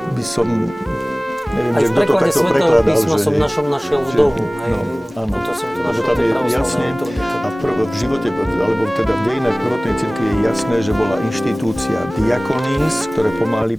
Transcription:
Already playing: C2 C4 F#4
0.10 F#4, snare
0.16 C#4 E4
0.21 A3 C4 F4, snare
0.31 snare
0.41 F2 F4 A4, snare
0.64 A3 C4 F4 A4, snare
0.76 snare
0.86 C2 A4 C5, kick
0.98 snare
1.06 A3 C4
1.10 snare
1.26 A3 C4, snare
1.45 E2 E4 G#4, kick
1.71 G#3 B3 F#4 A#4, snare
1.90 B1 G#4 B4, snare
2.03 snare
2.13 G#3 B3 A#4 C#5, snare
2.25 snare
2.35 E2 G#4 B4, snare
2.57 G#3 B3 F#4 A#4, snare
2.70 snare
2.78 B1 E4 G#4, kick
2.91 snare
3.01 G#3 B3, snare
3.17 G#3, snare
3.22 B3
3.38 A#1 F4 A4, kick
3.44 F#4 A#4
3.48 A4
3.53 F4
3.63 A#3 C#4 F4 A4, snare
3.73 snare
3.82 F2 C#4 F#4, snare
3.96 snare
4.06 A#3 C#4 F4, snare
4.18 C5, snare
4.23 A#1 A4 A#4
4.27 F4, kick, snare
4.40 snare
4.50 A#3 C#4, snare
4.62 snare
4.70 F2, kick
4.82 snare
4.91 A#3 C#4, snare
5.00 snare
5.08 C#4, snare
5.12 A#3
5.20 snare
5.27 A#1 F3 C#4, kick
5.33 F4
5.40 snare
5.52 snare
5.58 A4
5.62 snare
5.72 F2 A#4, snare
5.83 snare
5.95 snare
6.00 C5
6.05 snare
6.14 A#1 A#4, kick, snare
6.26 snare
6.37 snare
6.42 A4
6.47 snare
6.57 F2 F4, kick
6.79 snare
6.97 snare
7.06 snare
7.16 A#1 F4, kick
7.28 snare
7.40 F#4, snare
7.49 snare
7.59 F2 F#4, snare
7.71 snare
7.83 E4, snare
7.92 snare
8.01 A#1 F4, kick, snare
8.14 snare
8.26 A4, snare
8.34 snare
8.45 F2 A#4, kick
8.67 snare
8.85 C#5, snare
8.95 snare
9.03 C2 E3 C4 E4, kick
9.15 snare
9.27 G4, snare
9.34 A4, snare
9.38 G4
9.46 G2 A4, snare
9.53 G4
9.58 A4, snare
9.69 A#4, snare
9.88 C2 A4, kick, snare
10.02 snare
10.11 G4, snare
10.24 snare
10.32 G2 E4, kick
10.53 snare
10.72 snare
10.90 C2 F4, kick
11.02 snare
11.14 G4, snare
11.24 snare
11.32 G2 G4, snare
11.46 snare
11.56 snare
11.67 snare
11.76 C2 G4, kick, snare
11.89 snare
12.00 snare
12.09 F4 A4, snare
12.18 G2 G4 A#4, kick
12.40 snare
12.48 snare
12.58 C5, snare
12.62 A4
12.68 snare
12.76 A#1 F3 C#4 F4, kick
12.88 snare
13.01 F4 A4, snare
13.11 snare
13.20 F2 F4 A#4, snare
13.44 A4 C5, snare
13.53 snare
13.61 A#1

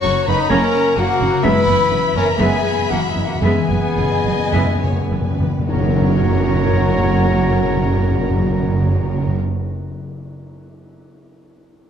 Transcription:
Already playing: F#2 C#3 C#4 F#4 C#5 A#5 C#6
0.04 F#1 F#2 C#4 F#4 A#4
0.18 C#5
0.27 F#1 F#2 C#4 D#4 B4 F#5 B5
0.41 A#5
0.49 F#1 F#2 A#3 C#4 A#4 C#5 F#5 A#5
0.64 C#5
0.86 F#4
0.96 F#1 F#2 A#3 C#4 F#4 F#5
1.10 C#3
1.20 F#1 F#2 C#4
1.34 C#3
1.43 F#1 F#2 G#3 B3 E4 B4 E5 B5
1.53 F#2
1.58 E3
1.66 F#1 F#2 B3
1.70 B3
1.76 F#2
1.81 F#2 E4
1.90 F#1 F#2 B3 E4
1.98 F#2
2.06 F#2 E4
2.13 F#1 F#2 B3 C#4 A#4 A#5
2.18 F#2 G#5
2.30 F#2 B5
2.38 F#1 F#2 G#3 B3 E5 G#5 B5
2.42 F#2 G#4
2.53 F#2 B4
2.62 F#2 E4
2.71 F#2
2.78 F#2 B3
2.87 F#1 F#2 B3 E4 F#4 F#5
2.91 F#2 E3 A#3 F#5
3.02 F#2 B3
3.08 F#2 G#3 E4 E5
3.16 F#1 F#2 E3 B3
3.25 F#2 A#3 F#4 F#5
3.30 B3
3.35 F#2
3.41 F#1 F#2 G#3 B3 G#4 E5 G#5 B5
3.53 F#2 E3
3.62 F#2
3.69 F#1 F#2 B3
3.78 F#2
3.85 F#2 E4
3.96 F#1 F#2 B3 E4 B4 D#5
4.03 F#2
4.12 F#2 E4
4.21 F#1 F#2
4.26 F#2 B3
4.30 F#2
4.39 F#2 B5
4.48 F#2
4.52 F#1 F#2 G#3 B3 E5 B5
4.57 F#2
4.65 F#2
4.75 F#2
4.81 F#2 E4 C#5
4.92 F#2 B3
5.02 F#2
5.10 F#1 F#2 E3 B3 E4 B4
5.22 F#2 B3
5.30 F#2
5.39 F#1 F#2 E3 B3
5.50 F#2
5.55 B3
5.59 F#2
5.68 F#1 F#2 C#4 F#4 A#4 C#5 F#5 A#5, tam-tam
5.76 F#2 F#3
5.82 F#2 C#4
5.88 F#2 F#4
5.95 F#2 A#4
6.01 F#2 F#5
6.08 F#2
6.15 F#2
6.21 F#2
6.28 F#2
6.35 F#2
6.41 F#2
6.48 F#2
6.54 F#2
6.60 F#2
6.67 F#2
6.73 F#2
6.80 F#2
6.86 F#2
6.92 F#2
6.99 F#2
7.05 F#2
7.11 F#2
7.18 F#2
7.24 F#2
7.31 F#2
7.38 F#2
7.44 F#2
7.50 F#2
7.57 F#2
7.63 F#2
7.70 F#2
7.76 F#2
7.83 F#2
7.90 F#2
7.97 F#2
8.04 F#2
8.11 F#2
8.18 F#2
8.24 F#2
8.31 F#2
8.37 F#2
8.43 F#2
8.50 F#2
8.56 F#2
8.62 F#2
8.69 F#2
8.75 F#2
8.81 F#2
8.88 F#2
8.95 F#2
9.02 F#2
9.08 F#2
9.15 F#2
9.21 F#2
9.28 F#2

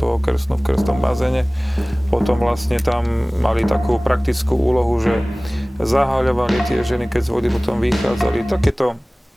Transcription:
Already playing: C#2
0.78 snare
0.88 low woodblock
1.78 snare
2.21 snare
2.92 C#2
3.63 snare
3.74 low woodblock
5.06 snare
6.49 snare
6.60 low woodblock
7.49 snare
7.92 snare
8.21 low woodblock
8.64 C#2, kick, closed hi-hat

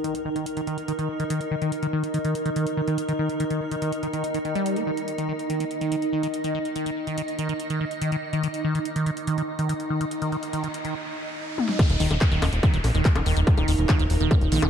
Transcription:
Already playing: D#4 A#4 D#5 D#6
0.04 D#3, closed hi-hat
0.15 closed hi-hat
0.25 D#3
0.36 D#3, closed hi-hat
0.46 closed hi-hat
0.57 D#3, closed hi-hat
0.67 D#3, closed hi-hat
0.78 closed hi-hat
0.88 D#3, closed hi-hat
0.99 D#3, closed hi-hat
1.20 D#3, closed hi-hat
1.30 D#3, closed hi-hat
1.41 closed hi-hat
1.51 D#3
1.62 D#3, closed hi-hat
1.72 closed hi-hat
1.83 D#3, closed hi-hat
1.93 D#3
2.04 closed hi-hat
2.14 D#3, closed hi-hat
2.25 D#3, closed hi-hat
2.35 closed hi-hat
2.46 D#3, closed hi-hat
2.56 D#3, closed hi-hat
2.67 closed hi-hat
2.77 D#3
2.88 D#3, closed hi-hat
2.98 closed hi-hat
3.09 D#3, closed hi-hat
3.19 D#3
3.30 closed hi-hat
3.40 D#3, closed hi-hat
3.50 D#3, closed hi-hat
3.71 D#3, closed hi-hat
3.82 D#3, closed hi-hat
3.92 closed hi-hat
4.03 D#3, closed hi-hat
4.13 D#3, closed hi-hat
4.24 closed hi-hat
4.34 D#3, closed hi-hat
4.45 D#3, closed hi-hat
4.55 G3, closed hi-hat
4.66 closed hi-hat
4.76 A#3, closed hi-hat
4.87 D#3
4.97 closed hi-hat
5.08 D#5, closed hi-hat
5.18 D#3, closed hi-hat
5.29 D#3
5.39 closed hi-hat
5.50 D#3, closed hi-hat
5.60 D#3, closed hi-hat
5.71 closed hi-hat
5.81 D#3, closed hi-hat
5.92 D#3, closed hi-hat
6.02 closed hi-hat
6.13 D#3
6.23 D#3, closed hi-hat
6.34 closed hi-hat
6.44 D#3, closed hi-hat
6.55 D#3
6.65 closed hi-hat
6.76 D#3, closed hi-hat
6.86 D#3 D6, closed hi-hat
7.07 D#3, closed hi-hat
7.18 D#3, closed hi-hat
7.28 closed hi-hat
7.39 D#3, closed hi-hat
7.49 D#3, closed hi-hat
7.60 closed hi-hat
7.70 D#3, closed hi-hat
7.81 D#3
7.91 closed hi-hat
8.02 D#3, closed hi-hat
8.12 D#3, closed hi-hat
8.33 D#3, closed hi-hat
8.43 D#3, closed hi-hat, riser
8.54 closed hi-hat
8.64 D#3
8.75 D#3, closed hi-hat
8.85 closed hi-hat
8.96 D#3, closed hi-hat
9.06 D#3, closed hi-hat
9.17 closed hi-hat
9.27 D#3, closed hi-hat
9.38 D#3, closed hi-hat
9.59 D#3, closed hi-hat
9.69 D#3, closed hi-hat
9.80 closed hi-hat
9.90 D#3
10.01 D#3, closed hi-hat
10.11 closed hi-hat
10.22 D#3, closed hi-hat
10.32 D#3, closed hi-hat
10.43 closed hi-hat
10.53 D#3, closed hi-hat
10.64 D#3, closed hi-hat
10.74 closed hi-hat
10.85 D#3, closed hi-hat
11.58 high tom
11.69 snare
11.79 D#3 D#4 A#4, kick, closed hi-hat, crash, downlifter
11.90 D#1, closed hi-hat
12.00 D#1 D#3, open hi-hat
12.11 D#1 D#3, closed hi-hat, high bongo
12.21 kick, clap, closed hi-hat
12.32 D#1 D#3, closed hi-hat
12.42 D#1 D#3 D#6, open hi-hat, high bongo
12.53 D#1, closed hi-hat
12.63 D#3, kick, closed hi-hat
12.74 D#1 D#3, closed hi-hat
12.84 A#1, open hi-hat, high bongo
12.95 D#1 D#3, closed hi-hat
13.05 D#3, kick, clap, closed hi-hat
13.16 D#1, closed hi-hat, high bongo
13.26 D#1 D#3, open hi-hat
13.37 D#1 D#3, closed hi-hat
13.47 kick, closed hi-hat
13.57 D#1 D#3, closed hi-hat, high bongo
13.68 D#1 D#3, open hi-hat
13.78 D#1, closed hi-hat
13.89 D#3, kick, clap, closed hi-hat, high bongo
13.99 D#1 D#3, closed hi-hat
14.10 D#1, open hi-hat
14.20 D#1 D#3, closed hi-hat
14.31 D#3, kick, closed hi-hat, high bongo
14.41 D#1, closed hi-hat
14.52 A#1 D#3, open hi-hat
14.62 D#1 D#3, closed hi-hat, high bongo

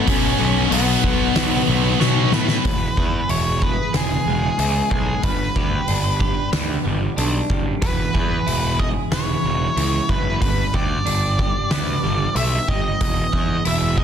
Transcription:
0.06 B1 B2 F#3 B3 C#4 C#5, kick, open hi-hat
0.39 B1 B2 F#3 B3
0.71 B1 B2 F#3 B3 B4, open hi-hat
1.03 B1 B2 F#3 B3, kick
1.35 B1 B2 F#3 B3, snare, open hi-hat
1.67 B1 B2 F#3 B3
1.99 B2 F#3 B3 C#5, snare
2.32 A2 B2 F#3 B3 B4, snare
2.48 snare
2.65 E1 E2, kick, open hi-hat
2.97 E2 G#4, kick
3.29 E1 E4 C#5, open hi-hat
3.62 G#4 B4, kick
3.94 E1 B3 G#4, snare, open hi-hat
4.26 E1 G#3
4.58 C#2 E4, open hi-hat
4.91 B1 G#3 G#4, kick
5.23 G1 G2 B4, kick, open hi-hat
5.56 D2 G4, kick
5.88 G1 D4, open hi-hat
6.20 G4, kick
6.52 D2 B3, snare, open hi-hat
6.85 G1 G3
7.17 B1 D4, open hi-hat
7.50 F#1 G3, kick
7.82 E1 E2 B4, kick, open hi-hat
8.14 E2 G#4, kick
8.47 E1 E4, open hi-hat
8.79 G#4 D#5, kick
9.12 E1 B3 C#5, snare, open hi-hat
9.44 E1 E3
9.76 C#2 E4, open hi-hat
10.09 F#1 E3 B4, kick
10.41 G1 G2 B4, kick, open hi-hat
10.74 D2 G4 D5, kick
11.06 G1 D4, open hi-hat
11.39 G4, kick
11.71 D2 B3, snare, open hi-hat
12.03 G1 G3
12.35 B1 E5, open hi-hat
12.68 G1 G3 D#5, kick
13.00 E1 E2, kick, open hi-hat
13.32 E2 G#4, kick
13.65 E1 E4 E5, open hi-hat
13.97 G#4 D#5, kick

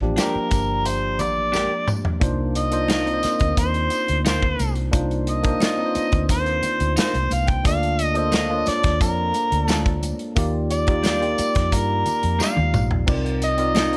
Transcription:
Already playing: G4
0.00 A1 F3 A#3 D4 G4, kick
0.16 F3 A#3 D4 G4 A#4, snare, closed hi-hat, tambourine, high conga
0.21 A#4
0.35 muted fingered electric bass stroke
0.51 G1, kick, closed hi-hat, tambourine, muted conga
0.86 C5, closed hi-hat, tambourine
1.19 A1 D5, closed hi-hat, tambourine, muted conga, low conga
1.52 D4 G4 A#4, snare, tambourine, high conga
1.88 mid tom, tambourine, high conga
2.05 floor tom
2.20 C2 A#3 D4 D#4 F4 C5, kick, closed hi-hat, muted conga
2.55 D#5, closed hi-hat, tambourine
2.71 A#3 D4 D#4 F4 C5, closed hi-hat
2.88 D#4 F4 A#4, snare, closed hi-hat, tambourine, high conga
3.04 A#3 C4 D#4 F4 A#4, closed hi-hat
3.14 C5
3.23 muted fingered electric bass stroke, snare, closed hi-hat, tambourine, muted conga
3.40 D2, kick, closed hi-hat
3.57 D#2 C5, kick, closed hi-hat, tambourine
3.74 closed hi-hat
3.90 closed hi-hat, tambourine
4.08 D2, closed hi-hat
4.25 D#4 F4 A#4 C5, snare, closed hi-hat, tambourine, high conga
4.42 kick, high conga
4.59 C2, closed hi-hat, tambourine, high conga
4.75 closed hi-hat
4.91 C2 A#3 D4 D#4 F4 C5, kick, closed hi-hat, muted conga
5.11 closed hi-hat
5.27 D#5, closed hi-hat
5.43 A#3 D4 D#4 F4 C5, kick, closed hi-hat
5.60 D#4 F4 A#4, snare, closed hi-hat, tambourine, high conga
5.77 A#3 C4 D#4 F4 B4
5.86 C5
5.95 muted fingered electric bass stroke, closed hi-hat, tambourine, muted conga
6.12 D2, kick, closed hi-hat
6.29 D#2 C5, kick, closed hi-hat, tambourine
6.46 closed hi-hat
6.62 closed hi-hat, tambourine, muted conga, low conga
6.80 D2, closed hi-hat
6.96 D#4 F4 A#4 C5, snare, closed hi-hat, tambourine, high conga
7.14 C2, closed hi-hat, high conga
7.30 C2 F5, closed hi-hat, tambourine, high conga
7.47 G5, kick, closed hi-hat
7.64 D2 A#3 D4 F4 A4 D5 F5, kick, closed hi-hat, tambourine, muted conga
7.83 closed hi-hat
7.99 closed hi-hat, tambourine
8.04 D#5
8.14 A#3 D4 F4 A4 C5, closed hi-hat
8.18 D#5
8.32 A3 D4 F4, snare, closed hi-hat, tambourine, high conga
8.49 A#3 D4 F4 C#5 A5
8.59 D5
8.66 D5, muted fingered electric bass stroke, snare, closed hi-hat, tambourine, muted conga
8.83 D#2, kick, snare, closed hi-hat
9.01 F2 A#4, kick, closed hi-hat, tambourine
9.34 closed hi-hat, tambourine, muted conga
9.52 D2, closed hi-hat
9.67 A3 D4 F4 A4, snare, closed hi-hat, tambourine, high conga
9.86 kick, closed hi-hat, high conga
10.03 closed hi-hat, tambourine, high conga
10.19 closed hi-hat
10.36 D#2 A#3 D#4 F4 G4 D5, kick, closed hi-hat, tambourine, muted conga
10.71 D5, closed hi-hat, tambourine
10.87 A#3 D#4 F4 G4 D5, kick, closed hi-hat
11.03 G3 D4 F4, snare, closed hi-hat, tambourine, high conga
11.20 A#3 D#4 F4 G4 D5, closed hi-hat
11.38 muted fingered electric bass stroke, closed hi-hat, tambourine, muted conga
11.55 F2, kick, snare, closed hi-hat
11.72 G2 A#4, kick, closed hi-hat, tambourine
12.06 closed hi-hat, tambourine, muted conga, low conga
12.23 F2, closed hi-hat
12.39 G3 D4 F4 F5, snare, tambourine, high conga
12.57 D#2, high tom, high conga
12.74 A#1, mid tom, tambourine, high conga
12.91 floor tom
13.06 C2 C4 D#4 F4 A#4 D5, kick, crash, tambourine, muted conga
13.26 closed hi-hat
13.42 D#5, closed hi-hat, tambourine
13.58 C4 D#4 F4 A#4 D5, closed hi-hat
13.75 A#3 D#4 F4, snare, closed hi-hat, tambourine, high conga
13.92 C4 D#4, closed hi-hat

